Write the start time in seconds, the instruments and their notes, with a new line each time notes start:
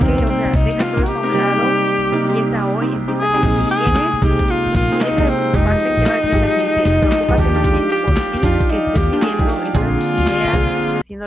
Already playing: grand piano G3 A#3 D#4
0.00 fingered electric bass D#2, grand piano C3 G3 A#3 D#4, analog polysynth C4 D#4 A#4, tenor saxophone C4, kick, closed hi-hat
0.18 kick, closed hi-hat
0.27 tenor saxophone C4, closed hi-hat
0.45 muted fingered electric bass stroke
0.54 fingered electric bass C2, tenor saxophone D#4, kick, snare, closed hi-hat
0.71 closed hi-hat
0.80 tenor saxophone F4, snare, clap, closed hi-hat
0.97 analog polysynth C4 D#4 A#4, kick
1.03 tenor saxophone F#4, closed hi-hat
1.08 tenor saxophone G4
1.23 analog polysynth C4 D#4 A#4, closed hi-hat
1.32 grand piano C3 G3 A#3 D#4, analog polysynth C4 D#4 G4
1.59 grand piano C3 G3 A#3 D#4
2.12 grand piano C3 G3 A#3 D#4
2.29 analog polysynth C4 D#4 G4
2.81 analog polysynth C4 D#4 G4
3.08 analog polysynth C4 D#4 G4
3.19 tenor saxophone G#4
3.34 analog polysynth C4 D#4 G4
3.43 fingered electric bass A#1, grand piano C3 G#3 A#3 D#4, analog polysynth C4 D#4 G#4, kick, closed hi-hat, crash
3.69 tenor saxophone G#4, closed hi-hat
3.86 fingered electric bass D#2, kick, closed hi-hat
3.95 snare, clap, closed hi-hat
4.13 muted fingered electric bass stroke
4.22 fingered electric bass C2, grand piano C3 G#3 A#3 D#4, analog polysynth C4 D#4 G#4, tenor saxophone G4, kick, open hi-hat
4.39 kick, closed hi-hat
4.48 tenor saxophone F4, closed hi-hat
4.66 muted fingered electric bass stroke
4.74 fingered electric bass A#1, tenor saxophone F4, kick, snare, closed hi-hat
4.92 analog polysynth C4 D#4 G#4, closed hi-hat
5.01 tenor saxophone D#4, snare, clap, closed hi-hat
5.18 grand piano C3 G#3 A#3 D#4, kick
5.27 tenor saxophone C4, open hi-hat
5.44 closed hi-hat
5.53 fingered electric bass F1, grand piano F3 G#3 D#4 G4, analog polysynth G#3 D#4 G4, tenor saxophone D#4, kick, closed hi-hat
5.80 closed hi-hat
5.97 fingered electric bass A#1, closed hi-hat
6.06 snare, clap, closed hi-hat
6.24 muted fingered electric bass stroke
6.32 fingered electric bass G#1, grand piano F3 G#3 D#4 G4, analog polysynth G#3 D#4 G4, kick, open hi-hat
6.50 closed hi-hat
6.59 closed hi-hat
6.76 muted fingered electric bass stroke
6.85 fingered electric bass F1, snare, closed hi-hat
7.02 analog polysynth G#3 D#4 G4, kick, closed hi-hat
7.12 snare, clap, closed hi-hat
7.29 grand piano F3 G#3 D#4 G4, analog polysynth G#3 D#4 G4, kick
7.38 fingered electric bass D#2, grand piano F3 D4 D#4 G4, tenor saxophone G4, kick, open hi-hat
7.55 analog polysynth D4 F4 G4, closed hi-hat
7.64 analog polysynth D4 F4 G4, pipe organ G4 F5 D6, kick, closed hi-hat
7.90 tenor saxophone G4, closed hi-hat
8.08 fingered electric bass D2, kick, closed hi-hat
8.16 snare, clap, closed hi-hat
8.34 muted fingered electric bass stroke
8.43 fingered electric bass F2, grand piano F3 D4 D#4 G4, analog polysynth D4 F4 G4, tenor saxophone F4, kick, open hi-hat
8.60 kick, closed hi-hat
8.69 tenor saxophone D#4, closed hi-hat
8.87 muted fingered electric bass stroke
8.95 fingered electric bass D#2, tenor saxophone G4, kick, snare, closed hi-hat
9.13 analog polysynth D4 F4 G4, closed hi-hat
9.22 tenor saxophone G#4, snare, clap, closed hi-hat
9.39 grand piano F3 D4 D#4 G4, kick
9.48 open hi-hat
9.65 closed hi-hat
9.74 fingered electric bass A#1, grand piano D3 A#3 C4 G#4, analog polysynth C4 D4 G#4, tenor saxophone F4, pipe organ G#4 D5 C6, kick, closed hi-hat, tambourine
10.01 closed hi-hat, tambourine
10.18 fingered electric bass D2, closed hi-hat
10.27 snare, clap, closed hi-hat, tambourine
10.45 muted fingered electric bass stroke
10.53 fingered electric bass C2, grand piano D3 A#3 C4 G#4, analog polysynth C4 D4 G#4, kick, open hi-hat, tambourine
10.71 closed hi-hat